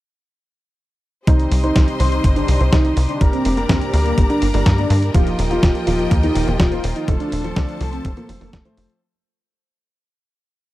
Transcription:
1.27 analog synth bass C2, grand piano C3 G3 C4 D#4 C5, analog synth lead D#4, string section G4 C5 D#5 C6, kick, closed hi-hat
1.39 closed hi-hat
1.52 analog synth bass C2, open hi-hat
1.64 grand piano C3 G3 C4 D#4 C5, analog synth lead D#4, closed hi-hat
1.76 analog synth bass C2, kick, snare, closed hi-hat
1.88 closed hi-hat
2.00 analog synth bass C2, grand piano C3 G3 C4 D#4 C5, analog synth lead D#4, open hi-hat
2.12 closed hi-hat
2.24 analog synth bass G1, kick, closed hi-hat
2.36 grand piano C3 G3 C4 D#4 C5, analog synth lead D4, closed hi-hat
2.48 analog synth bass C2, open hi-hat
2.60 analog synth bass C2, grand piano C3 G3 C4 D#4 C5, closed hi-hat
2.73 analog synth bass C2, analog synth lead D#4, kick, snare, closed hi-hat
2.85 grand piano C3 G3 C4 D#4 D#5, closed hi-hat
2.97 analog synth bass C2, open hi-hat
3.09 analog synth lead D4, closed hi-hat
3.21 analog synth bass G1, grand piano G2 G3 A#3 D4 A#4, string section A#4 D5 A#5, kick, closed hi-hat
3.33 analog synth lead C4, closed hi-hat
3.45 analog synth bass F1, open hi-hat
3.57 grand piano G2 G3 A#3 D4 A#4, closed hi-hat
3.69 analog synth bass D2, analog synth lead C4, kick, snare, closed hi-hat
3.81 closed hi-hat
3.93 analog synth bass D2, grand piano G2 G3 A#3 D4 A#4, open hi-hat
4.06 analog synth lead A#3, closed hi-hat
4.18 analog synth bass G1, kick, closed hi-hat
4.30 grand piano G2 G3 A#3 D4 A#4, analog synth lead D4, closed hi-hat
4.42 analog synth bass G1, open hi-hat
4.54 analog synth bass G1, grand piano G2 G3 A#3 D4 A#4, analog synth lead D4, open hi-hat
4.66 analog synth bass G2, kick, snare, closed hi-hat
4.78 grand piano G2 G3 A#3 D4 D5, analog synth lead D4, closed hi-hat
4.90 analog synth bass G2, open hi-hat
5.02 closed hi-hat
5.14 analog synth bass D#1, grand piano F3 A#3 D#4 G4, analog synth lead F4, string section F4 D#5 G5, kick, closed hi-hat
5.27 closed hi-hat
5.39 analog synth bass D#1, open hi-hat
5.51 grand piano F3 A#3 D#4 G4, analog synth lead F4, closed hi-hat
5.63 analog synth bass D#1, kick, snare, closed hi-hat
5.75 closed hi-hat
5.87 analog synth bass D#1, grand piano F3 A#3 D#4 G4, analog synth lead F4, open hi-hat
5.99 closed hi-hat
6.11 analog synth bass D#2, kick, closed hi-hat
6.23 grand piano F3 A#3 D#4 G4, analog synth lead D#4, closed hi-hat
6.35 analog synth bass D#1, open hi-hat
6.47 analog synth bass D#1, grand piano F3 A#3 D#4 G4, closed hi-hat
6.60 analog synth bass D#1, analog synth lead F4, kick, snare, closed hi-hat
6.72 grand piano F3 A#3 D#4 C5, closed hi-hat
6.84 analog synth bass D#1, open hi-hat
6.96 analog synth lead D#4, closed hi-hat
7.08 analog synth bass F1, grand piano F3 A3 C4 A4, string section A4 C5 A5, kick, closed hi-hat
7.20 analog synth lead D4, closed hi-hat
7.32 analog synth bass D#1, open hi-hat
7.44 grand piano F3 A3 C4 A4, closed hi-hat
7.56 analog synth bass C2, analog synth lead D4, kick, snare, closed hi-hat
7.69 closed hi-hat
7.81 analog synth bass C2, grand piano F3 A3 C4 A4, open hi-hat
7.93 analog synth lead C4, closed hi-hat
8.05 analog synth bass F1, kick, closed hi-hat
8.17 grand piano F3 A3 C4 A4, analog synth lead A#3, closed hi-hat
8.29 analog synth bass F1, grand piano F3 A3 C4 A4, open hi-hat
8.41 analog synth bass F1, grand piano F3 A3 C4 A4, analog synth lead A#3, open hi-hat
8.53 analog synth bass F1, kick, snare, closed hi-hat
8.65 grand piano F3 A3 C4 C5, analog synth lead A3, closed hi-hat
8.77 analog synth bass F1, open hi-hat
8.90 closed hi-hat

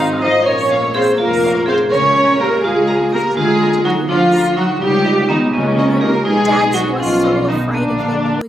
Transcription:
Already playing: double bass section G#1, harp G#2 F3 C4 F4 F5 G#5, cello section D#3, vibraphone C4, viola section D#4, violin section D#4
0.00 harp C5
0.21 cello section D#4, harp F4, vibraphone C5, violin section D#5 F5, viola section D#5
0.45 double bass section A#1, harp A#2, cello section C#4, vibraphone A#4, violin section C#5, viola section C#5
0.71 harp C#4, violin section F5
0.94 cello section C4, vibraphone G#4, harp A#4, viola section C5, violin section C5 F5
1.18 double bass section F1, cello section A#3, vibraphone F4, violin section A#4, viola section A#4, harp F5
1.44 harp C#5, violin section F5
1.66 cello section C4, vibraphone G#4, harp A#4, viola section C5, violin section C5 F5
1.91 double bass section C#2, harp C#3, cello section C#4, vibraphone A#4, violin section C#5, viola section C#5
2.17 harp A#3, violin section A#5
2.39 cello section A#3, vibraphone G4, violin section A#4 A#5, viola section A#4, harp A#4
2.64 double bass section C#2, cello section G#3, vibraphone F4, violin section G#4, viola section G#4, harp F5
2.88 harp A#4, violin section A#5
3.12 cello section A#3, harp F4, vibraphone G4, violin section A#4 A#5, viola section A#4
3.36 double bass section D2, harp D3, cello section G#3, vibraphone F4, violin section G#4, viola section G#4
3.61 harp A#3, violin section A#5
3.84 cello section F#3, vibraphone D#4, violin section F#4 A#5, viola section F#4, harp A#4
4.08 double bass section D2, cello section F3, vibraphone D4, viola section F4, violin section F4, harp F5
4.33 harp A#4, violin section A#5
4.57 cello section F#3, vibraphone D#4, harp F4, viola section F#4, violin section F#4 A#5
4.80 double bass section C#2, harp C#3, cello section G3, vibraphone D#4, viola section G4, violin section G4
5.05 harp A#3, violin section D#5
5.29 cello section D#3, vibraphone B3, violin section D#4 D#5, viola section D#4, harp A#4
5.53 double bass section C#2, cello section C#3, vibraphone A#3, violin section C#4, viola section C#4, harp D#5
5.78 harp A#4, violin section D#5
6.01 cello section A#3, harp D#4, vibraphone G4, violin section A#4 D#5, viola section A#4
6.25 double bass section B1, harp B2, cello section G#3, vibraphone D#4, violin section G#4, viola section G#4
6.50 harp B3, violin section D#5
6.74 cello section F#3, vibraphone D#4, violin section F#4 D#5, viola section F#4, harp G#4
6.99 double bass section B1, cello section F3, vibraphone C#4, violin section F4, viola section F4, harp D#5
7.23 harp B4, violin section D#5
7.48 cello section D#3, vibraphone B3, violin section D#4 D#5, viola section D#4, harp G#4
7.73 double bass section A#1, harp A#2, cello section D3, vibraphone A#3, violin section D4, viola section D4
7.98 harp A#3, violin section F5
8.23 harp A#4, violin section F5

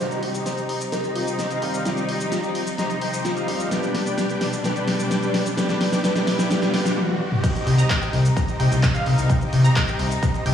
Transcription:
0.00 string section C3 G3 D#4, grand piano D#3 G3 C4 G4, supersaw synth D#4 G4 C5 D#5 G5, fm electric piano C5, riser
0.11 closed hi-hat, shaker
0.23 open hi-hat
0.34 supersaw synth D#4 G4 C5 D#5 A#5, closed hi-hat, shaker
0.46 fm electric piano C5, snare, closed hi-hat, shaker
0.57 supersaw synth D#4 G4 C5 D#5 G5, closed hi-hat, shaker
0.69 open hi-hat
0.81 shaker
0.92 supersaw synth D#4 G4 C5 D#5 A#5, fm electric piano A#4, snare, closed hi-hat, shaker
1.04 closed hi-hat, shaker
1.15 supersaw synth D#4 G4 C5 D#5 G5, fm electric piano F4, open hi-hat
1.27 closed hi-hat, shaker
1.39 snare, closed hi-hat, shaker
1.50 supersaw synth D#4 G4 C5 D#5 F5, closed hi-hat, shaker
1.61 grand piano D#3 G3 C4 G4, open hi-hat
1.74 shaker
1.84 grand piano D#3 G3 C4 G4, string section F3, supersaw synth D#4 G4 C5 D#5 G5, fm electric piano F4, snare, closed hi-hat, shaker
1.97 closed hi-hat, shaker
2.09 open hi-hat
2.20 supersaw synth D#4 G4 C5 D#5 A#5, closed hi-hat, shaker
2.32 fm electric piano F4, snare, closed hi-hat, shaker
2.43 supersaw synth D#4 G4 C5 D#5 G5, fm electric piano F4, closed hi-hat, shaker
2.55 open hi-hat
2.67 closed hi-hat, shaker
2.78 supersaw synth D#4 G4 C5 D#5 A#5, snare, closed hi-hat, shaker
2.90 closed hi-hat, shaker
3.01 supersaw synth D#4 G4 C5 D#5 G5, open hi-hat
3.13 closed hi-hat, shaker
3.25 fm electric piano F4, snare, closed hi-hat, shaker
3.37 supersaw synth D#4 G4 C5 D#5 F5, closed hi-hat, shaker
3.47 grand piano D#3 G3 C4 G4, open hi-hat
3.60 closed hi-hat, shaker
3.70 string section B2 G3 D4, grand piano D3 G3 B3 G4, supersaw synth D4 G4 B4 D5 G5, snare, closed hi-hat, shaker
3.83 closed hi-hat, shaker
3.95 snare, open hi-hat
4.06 supersaw synth D4 G4 B4 D5 G5, closed hi-hat, shaker
4.18 snare, closed hi-hat, shaker
4.29 supersaw synth D4 G4 B4 D5 G5, closed hi-hat, shaker
4.41 snare, open hi-hat
4.53 closed hi-hat, shaker
4.63 grand piano D3 G3 B3 G4, supersaw synth D4 G4 B4 D5 G5, snare, closed hi-hat, shaker
4.76 closed hi-hat, shaker
4.88 snare, open hi-hat
4.99 supersaw synth D4 G4 B4 D5 G5, shaker
5.11 snare, closed hi-hat, shaker
5.23 supersaw synth D4 G4 B4 D5 G5, closed hi-hat, shaker
5.34 snare, open hi-hat
5.46 closed hi-hat, shaker
5.56 grand piano D3 G3 B3 G4, supersaw synth D4 G4 B4 D5 G5, snare, closed hi-hat, shaker
5.69 snare, closed hi-hat, shaker
5.81 snare, open hi-hat
5.92 supersaw synth D4 G4 B4 D5 G5, snare, closed hi-hat, shaker
6.03 grand piano D3 G3 B3 G4, supersaw synth D4 G4 B4 D5 G5, snare, closed hi-hat, shaker
6.16 snare, closed hi-hat, shaker
6.27 snare, open hi-hat
6.39 supersaw synth D4 G4 B4 D5 G5, snare, closed hi-hat, shaker
6.49 grand piano D3 G3 B3 G4, supersaw synth D4 G4 B4 D5 G5, snare, closed hi-hat, shaker
6.62 snare, closed hi-hat, shaker
6.73 grand piano D3 G3 B3 G4, supersaw synth D4 G4 B4 D5 G5, snare, open hi-hat
6.85 snare, shaker
6.97 high tom
7.09 high tom
7.32 mid tom
7.43 string section C3 G3 D#4, supersaw synth D#4 G4 C5 D#5 G5, synth pluck G5, kick, closed hi-hat, crash, shaker
7.55 closed hi-hat, shaker
7.67 analog synth bass C2, open hi-hat
7.78 supersaw synth D#4 G4 C5 D#5 A#5, synth pluck A#5, closed hi-hat, shaker
7.90 kick, clap, closed hi-hat, shaker
8.02 supersaw synth D#4 G4 C5 D#5 G5, synth pluck G5, closed hi-hat, shaker
8.13 analog synth bass C2, open hi-hat
8.25 closed hi-hat, shaker
8.36 supersaw synth D#4 G4 C5 D#5 A#5, synth pluck A#5, kick, closed hi-hat, shaker
8.48 closed hi-hat, shaker
8.60 analog synth bass C2, supersaw synth D#4 G4 C5 D#5 G5, synth pluck G5, open hi-hat
8.71 analog synth bass C2, closed hi-hat, shaker
8.83 kick, clap, closed hi-hat, shaker
8.95 supersaw synth D#4 G4 C5 D#5 F5, synth pluck F5, closed hi-hat, shaker
9.06 analog synth bass C2, open hi-hat
9.18 analog synth bass C2, closed hi-hat, shaker
9.29 supersaw synth D#4 G4 C5 D#5, synth pluck G5, kick, closed hi-hat, shaker
9.41 closed hi-hat, shaker
9.53 analog synth bass C2, open hi-hat
9.64 supersaw synth D#4 G4 C5 D#5 A#5, synth pluck A#5, closed hi-hat, shaker
9.76 kick, clap, closed hi-hat, shaker
9.88 supersaw synth D#4 G4 C5 D#5 G5, synth pluck G5, closed hi-hat, shaker
9.99 analog synth bass C2, open hi-hat
10.11 closed hi-hat, shaker
10.23 supersaw synth D#4 G4 C5 D#5 A#5, synth pluck A#5, kick, closed hi-hat, shaker
10.34 closed hi-hat, shaker
10.46 analog synth bass C2, supersaw synth D#4 G4 C5 D#5 G5, synth pluck G5, open hi-hat

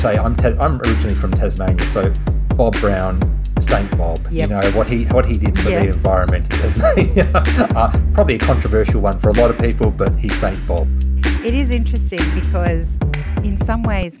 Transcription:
0.14 sub bass D2, kick, closed hi-hat
0.26 closed hi-hat
0.38 kick, closed hi-hat
0.62 closed hi-hat
0.85 sub bass D2, snare, clap, closed hi-hat
1.09 sub bass C2, open hi-hat
1.21 sub bass A1
1.32 sub bass G1, kick, closed hi-hat
1.56 closed hi-hat
1.68 kick
1.80 snare, clap, closed hi-hat
2.03 sub bass G1, kick, closed hi-hat
2.15 closed hi-hat
2.27 kick, closed hi-hat
2.51 kick, closed hi-hat
2.74 sub bass G1, snare, clap, closed hi-hat
2.98 sub bass F1, open hi-hat
3.10 sub bass D2
3.21 sub bass G1, kick, closed hi-hat
3.45 closed hi-hat
3.57 kick
3.69 snare, clap, closed hi-hat
3.92 sub bass G1, kick, closed hi-hat
4.16 closed hi-hat
4.40 closed hi-hat
4.63 sub bass G1, snare, clap, closed hi-hat
4.87 sub bass F1, open hi-hat
4.99 sub bass D2
5.10 sub bass D2, kick, closed hi-hat
5.34 closed hi-hat
5.46 kick
5.58 snare, clap, closed hi-hat
5.81 sub bass D2, kick, closed hi-hat
5.93 closed hi-hat
6.05 kick, closed hi-hat
6.28 kick, closed hi-hat
6.52 sub bass D2, snare, clap, closed hi-hat
6.76 sub bass C2, open hi-hat
6.88 sub bass A1
6.99 sub bass D2, kick, closed hi-hat
7.23 closed hi-hat
7.47 snare, clap, closed hi-hat
7.70 sub bass D2, kick, closed hi-hat
7.82 closed hi-hat
7.94 kick, closed hi-hat
8.17 closed hi-hat
8.41 sub bass D2, snare, clap, closed hi-hat
8.65 sub bass C2, open hi-hat
8.77 sub bass A1
8.88 sub bass G1, kick, closed hi-hat
9.12 closed hi-hat
9.24 kick
9.36 snare, clap, closed hi-hat
9.59 sub bass G1, kick, closed hi-hat
9.71 closed hi-hat
9.83 kick, closed hi-hat
10.06 kick, closed hi-hat
10.30 sub bass G1, snare, clap, closed hi-hat
10.54 sub bass F1, open hi-hat
10.66 sub bass D2
10.77 sub bass C2, closed hi-hat
11.01 closed hi-hat
11.25 snare, clap, closed hi-hat
11.48 sub bass C2, closed hi-hat
11.72 closed hi-hat
11.96 closed hi-hat
12.19 sub bass C2, snare, clap, closed hi-hat
12.43 sub bass D2, open hi-hat
12.66 sub bass D2, kick
12.78 sub bass C2
13.01 sub bass D3, kick
13.14 finger snap
13.25 sub bass D2
13.37 sub bass D2, kick
13.61 kick
13.84 sub bass D2, kick

